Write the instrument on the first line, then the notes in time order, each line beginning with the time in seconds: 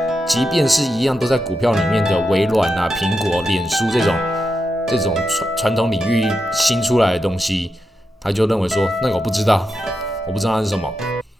guzheng
Already playing: E3 G3 B3 E5 G5 A5
0.08 E4
0.35 G4
0.64 B4
1.21 D5
1.73 E3 E5
2.05 A5
2.63 G5
2.90 A5
2.97 A5
3.03 A5
3.12 A5
3.17 A5
3.25 A5
3.32 A5
3.46 A5
3.72 G5
3.88 B5 D6
3.94 A5
3.99 E3 E5 G5
4.88 D5
5.16 E5
6.01 D5
6.23 G5
6.30 E5
8.71 E5
9.29 D#5
9.42 D5
9.69 B5 D6
9.75 G5 A5
9.83 D5 E5
10.72 D5
10.99 B2 B4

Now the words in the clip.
即便是一样都在股票里面的微软啊、苹果、脸书这种这种传传统领域新出来的东西，他就认为说那个我不知道，我不知道那是什么，